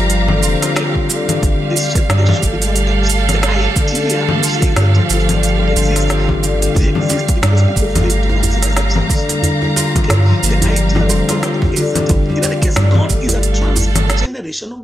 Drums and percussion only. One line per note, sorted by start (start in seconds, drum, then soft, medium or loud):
0.10 open hi-hat soft
0.10 shaker soft
0.28 low conga medium
0.43 shaker medium
0.62 snare soft
0.62 open hi-hat medium
0.62 shaker soft
0.76 snare loud
0.76 open hi-hat soft
0.76 shaker soft
0.95 kick medium
1.10 shaker medium
1.29 open hi-hat medium
1.29 low conga medium
1.29 shaker soft
1.43 kick loud
1.43 open hi-hat soft
1.43 shaker soft
1.77 shaker medium
1.95 kick loud
1.95 open hi-hat medium
1.95 shaker soft
2.10 snare loud
2.10 open hi-hat soft
2.10 shaker soft
2.29 low conga medium
2.43 kick medium
2.43 shaker medium
2.62 open hi-hat soft
2.62 shaker soft
2.76 open hi-hat soft
2.76 shaker soft
3.09 shaker medium
3.29 snare soft
3.29 open hi-hat medium
3.29 low conga medium
3.29 shaker soft
3.43 snare loud
3.43 open hi-hat soft
3.43 shaker soft
3.76 kick loud
3.76 shaker medium
3.95 open hi-hat soft
3.95 shaker soft
4.10 open hi-hat soft
4.10 shaker soft
4.29 low conga medium
4.43 shaker medium
4.62 kick loud
4.62 open hi-hat medium
4.62 shaker soft
4.76 snare medium
4.76 open hi-hat soft
4.76 shaker soft
5.10 shaker medium
5.29 open hi-hat medium
5.29 low conga medium
5.29 shaker soft
5.43 open hi-hat soft
5.43 shaker soft
5.76 shaker medium
5.96 snare soft
5.96 open hi-hat medium
5.96 shaker soft
6.10 snare loud
6.10 open hi-hat soft
6.10 shaker soft
6.29 kick medium
6.29 low conga medium
6.43 shaker medium
6.62 open hi-hat soft
6.62 shaker soft
6.75 kick loud
6.75 open hi-hat soft
6.75 djembe bass medium
6.75 shaker soft
6.95 djembe tone medium
6.95 low conga medium
7.10 djembe slap medium
7.10 shaker medium
7.29 kick loud
7.29 open hi-hat medium
7.29 shaker soft
7.42 snare loud
7.42 open hi-hat soft
7.42 djembe tone medium
7.42 shaker soft
7.76 kick medium
7.76 shaker medium
7.96 open hi-hat medium
7.96 djembe tone medium
7.96 low conga medium
7.96 djembe bass medium
7.96 shaker soft
8.10 open hi-hat soft
8.10 shaker soft
8.29 djembe tone medium
8.43 djembe tone medium
8.43 djembe bass medium
8.43 shaker medium
8.63 snare soft
8.63 open hi-hat medium
8.63 shaker soft
8.77 snare loud
8.77 open hi-hat soft
8.77 shaker soft
8.96 low conga medium
9.10 kick loud
9.10 shaker medium
9.29 open hi-hat medium
9.29 djembe slap medium
9.29 shaker soft
9.43 open hi-hat soft
9.43 djembe bass medium
9.43 shaker soft
9.62 djembe tone medium
9.76 djembe slap medium
9.76 shaker medium
9.96 kick loud
9.96 open hi-hat medium
9.96 low conga medium
9.96 shaker soft
10.09 snare medium
10.09 open hi-hat soft
10.09 djembe tone medium
10.09 shaker soft
10.43 shaker medium
10.62 open hi-hat medium
10.62 djembe tone medium
10.62 djembe bass medium
10.62 shaker soft
10.76 open hi-hat soft
10.76 shaker soft
10.95 djembe tone medium
10.95 low conga medium
11.10 djembe slap soft
11.10 shaker medium
11.29 snare soft
11.29 open hi-hat medium
11.29 djembe slap medium
11.29 shaker soft
11.43 snare loud
11.43 open hi-hat soft
11.43 shaker soft
11.62 kick medium
11.62 djembe slap medium
11.62 djembe bass medium
11.76 shaker medium
11.96 open hi-hat medium
11.96 djembe tone medium
11.96 low conga medium
11.96 shaker soft
12.09 kick loud
12.09 open hi-hat soft
12.09 djembe bass medium
12.09 shaker soft
12.30 djembe tone medium
12.43 djembe slap medium
12.43 shaker medium
12.62 kick loud
12.62 open hi-hat medium
12.62 shaker soft
12.76 snare loud
12.76 open hi-hat soft
12.76 djembe tone medium
12.76 shaker soft
12.95 low conga medium
13.10 kick medium
13.10 shaker medium
13.28 open hi-hat medium
13.28 djembe tone medium
13.28 djembe bass loud
13.28 shaker soft
13.43 open hi-hat soft
13.43 shaker soft
13.62 djembe tone medium
13.76 djembe tone medium
13.76 djembe bass medium
13.76 shaker medium
13.96 snare soft
13.96 open hi-hat medium
13.96 low conga medium
13.96 shaker soft
14.10 snare loud
14.10 open hi-hat soft
14.10 shaker soft